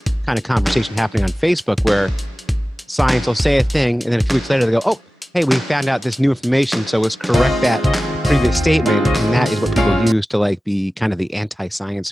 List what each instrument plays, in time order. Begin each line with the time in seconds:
0.06 kick, closed hi-hat
0.37 closed hi-hat
0.57 kick, closed hi-hat
0.67 snare, clap, closed hi-hat
0.97 closed hi-hat
1.17 kick, closed hi-hat
1.28 closed hi-hat
1.58 closed hi-hat
1.78 kick, closed hi-hat
1.88 snare, clap, closed hi-hat
2.08 kick
2.19 closed hi-hat
2.39 closed hi-hat
2.49 kick, closed hi-hat
2.79 closed hi-hat
2.99 kick, closed hi-hat
3.09 snare, clap, closed hi-hat
3.40 kick, closed hi-hat
3.60 kick, closed hi-hat
3.70 closed hi-hat
4.01 closed hi-hat
4.20 kick, closed hi-hat
4.30 snare, clap, closed hi-hat
4.61 closed hi-hat
4.81 closed hi-hat
4.92 closed hi-hat
5.22 closed hi-hat
5.42 closed hi-hat
5.52 snare, clap, closed hi-hat
5.82 closed hi-hat
6.02 closed hi-hat
6.13 closed hi-hat
6.43 closed hi-hat
6.63 closed hi-hat
6.73 snare, clap, closed hi-hat
7.04 closed hi-hat
7.24 snare, closed hi-hat
7.33 fingered electric bass C#2, analog synth pad D#3 C4 F4, grand piano G#3 C4 D#4 F4, horn section F4 C5 C#5 D#5, kick, closed hi-hat, crash, tambourine
7.64 muted fingered electric bass stroke, closed hi-hat, tambourine
7.84 fingered electric bass C#3, horn section F4 C5 C#5 D#5, kick, closed hi-hat
7.94 snare, clap, closed hi-hat, tambourine
8.15 muted fingered electric bass stroke
8.24 fingered electric bass C#2, horn section F4 C5 C#5 D#5, kick, open hi-hat, tambourine
8.45 kick, closed hi-hat
8.55 fingered electric bass D#2, closed hi-hat, tambourine
8.86 grand piano G#3 C4 D#4 F4, closed hi-hat
9.05 fingered electric bass C#2, horn section F4 C5 C#5 D#5, kick, closed hi-hat
9.15 snare, clap, closed hi-hat, tambourine
9.36 fingered electric bass C#3
9.46 open hi-hat, tambourine
9.66 fingered electric bass G#1, closed hi-hat
9.76 fingered electric bass A#1, analog synth pad C#3 A#3 G#4, grand piano G#3 C4 C#4 F4, horn section G#4 A#4 C#5 F5, kick, closed hi-hat, tambourine
10.07 muted fingered electric bass stroke, closed hi-hat, tambourine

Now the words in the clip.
kind of conversation happening on Facebook where science will say a thing and then a few weeks later they go, "Oh, hey, we found out this new information, so let's correct that previous statement." And that is what people use to like be kind of the anti-science